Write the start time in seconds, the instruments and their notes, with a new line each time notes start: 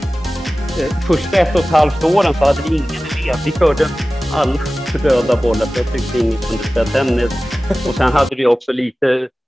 Already playing: ambient pad G#3 C4
0.02 synth pluck F3, ambient pad F4, supersaw synth F5 G#5, kick, closed hi-hat
0.13 synth pluck G#3, supersaw synth C5, closed hi-hat
0.24 analog synth bass F1, synth pluck C4, supersaw synth G5 A#5, open hi-hat, ride
0.35 synth pluck F4, supersaw synth C5, closed hi-hat
0.47 synth pluck F3, supersaw synth C5, kick, clap, closed hi-hat
0.58 synth pluck G#3, supersaw synth F5 G#5, closed hi-hat
0.69 analog synth bass F1, synth pluck C4, supersaw synth C5, open hi-hat, ride
0.80 synth pluck F4, supersaw synth C5, closed hi-hat
0.91 synth pluck F3, supersaw synth F5 G#5, kick, closed hi-hat
1.02 synth pluck C4, supersaw synth C5, closed hi-hat
1.13 analog synth bass F1, synth pluck C4, supersaw synth C5, open hi-hat, ride
1.24 synth pluck F4, supersaw synth F5 G#5, closed hi-hat
1.35 synth pluck F3, supersaw synth C5, kick, clap, closed hi-hat
1.46 synth pluck G#3, supersaw synth C5, closed hi-hat
1.57 analog synth bass F1, synth pluck C4, supersaw synth F5 G#5, open hi-hat, ride
1.68 synth pluck F4, supersaw synth C5, closed hi-hat
1.79 synth pluck D#3, ambient pad D#3 D#4 G4 A#4, supersaw synth F5 G#5, kick, closed hi-hat
1.90 synth pluck G3, supersaw synth A#4, closed hi-hat
2.01 analog synth bass D#2, synth pluck A#3, supersaw synth D#5 G5, open hi-hat, ride
2.12 synth pluck D#4, supersaw synth A#4, closed hi-hat
2.23 synth pluck D#3, supersaw synth A#4, kick, clap, closed hi-hat
2.34 synth pluck G3, supersaw synth D#5 G5, closed hi-hat
2.45 analog synth bass D#2, synth pluck A#3, supersaw synth A#4, open hi-hat, ride
2.56 synth pluck D#4, supersaw synth C#5 F5, closed hi-hat
2.67 synth pluck D#3, supersaw synth A#4, kick, closed hi-hat
2.78 synth pluck A#3, supersaw synth A#4, closed hi-hat
2.89 analog synth bass D#2, synth pluck A#3, supersaw synth G4 D#5, open hi-hat, ride
3.00 synth pluck D#4, supersaw synth A#4, closed hi-hat
3.11 synth pluck D#3, supersaw synth A#4, kick, clap, closed hi-hat
3.22 synth pluck G3, supersaw synth A#4, closed hi-hat
3.33 analog synth bass D#2, synth pluck A#3, supersaw synth F5 G#5, open hi-hat, ride
3.44 synth pluck D#4, supersaw synth A#4, closed hi-hat
3.55 ambient pad C#3 C#4 F4 G#4, synth pluck F3, supersaw synth C#5 F5, kick, closed hi-hat
3.66 synth pluck G#3, supersaw synth G#4, closed hi-hat
3.77 analog synth bass C#2, synth pluck C#4, supersaw synth F5 G#5, open hi-hat, ride
3.88 synth pluck F4, supersaw synth G#4, closed hi-hat
3.99 synth pluck F3, supersaw synth G#4, kick, clap, closed hi-hat
4.11 synth pluck G#3, supersaw synth C#5 F5, closed hi-hat
4.22 analog synth bass C#2, synth pluck C#4, supersaw synth G#4, open hi-hat, ride
4.32 synth pluck F4, supersaw synth G#4, closed hi-hat
4.43 synth pluck F3, supersaw synth C#5 F5, kick, closed hi-hat
4.55 synth pluck C#4, supersaw synth G#4, closed hi-hat
4.65 analog synth bass C#2, synth pluck C#4, supersaw synth G#4, open hi-hat, ride
4.76 synth pluck F4, supersaw synth C#5 F5, closed hi-hat
4.88 synth pluck F3, supersaw synth G#4, kick, clap, closed hi-hat
4.99 synth pluck G#3, supersaw synth G#4, closed hi-hat
5.10 analog synth bass C#2, synth pluck C#4, supersaw synth C#5 F5, open hi-hat, ride
5.21 synth pluck F4, supersaw synth G#4, closed hi-hat
5.32 synth pluck D#3, ambient pad G#3 C4 G4, supersaw synth G#4 F5, kick, closed hi-hat
5.43 synth pluck G3, supersaw synth G#4, closed hi-hat
5.54 analog synth bass G#1, synth pluck G#3, supersaw synth G#4 F5, open hi-hat, ride
5.65 synth pluck C4, supersaw synth G#4, closed hi-hat
5.76 synth pluck D#3, supersaw synth G#4, kick, clap, closed hi-hat
5.87 synth pluck G3, supersaw synth C5 D#5, closed hi-hat
5.98 analog synth bass G#1, synth pluck G#3, supersaw synth G#4, open hi-hat, ride
6.09 synth pluck C4, supersaw synth D#5 G5, closed hi-hat
6.20 synth pluck D#3, supersaw synth G#4, kick, closed hi-hat
6.31 synth pluck G#3, supersaw synth G#4, closed hi-hat
6.42 analog synth bass D#1, synth pluck G#3, supersaw synth C5 G#5, open hi-hat, ride
6.53 synth pluck C4, supersaw synth G#4, closed hi-hat
6.64 synth pluck D#4, supersaw synth G#4, kick, clap, closed hi-hat
6.75 synth pluck G3, supersaw synth G#4, closed hi-hat
6.86 analog synth bass G#1, synth pluck D#4, supersaw synth G#5 C6, open hi-hat, ride
6.97 synth pluck G3, supersaw synth G#4, closed hi-hat
7.08 synth pluck F3, ambient pad F4, supersaw synth F5 G#5, kick, closed hi-hat
7.19 synth pluck G#3, supersaw synth C5, closed hi-hat
7.30 analog synth bass F1, synth pluck C4, supersaw synth G5 A#5, open hi-hat, ride
7.41 synth pluck F4, supersaw synth C5, closed hi-hat
7.52 synth pluck F3, supersaw synth C5, kick, clap, closed hi-hat
7.63 synth pluck G#3, supersaw synth F5 G#5, closed hi-hat
7.74 analog synth bass F1, synth pluck C4, supersaw synth C5, open hi-hat, ride
7.86 synth pluck F4, supersaw synth C5, closed hi-hat
7.97 synth pluck F3, supersaw synth F5 G#5, kick, closed hi-hat
8.08 synth pluck C4, supersaw synth C5, closed hi-hat
8.19 analog synth bass F1, synth pluck C4, supersaw synth C5, open hi-hat, ride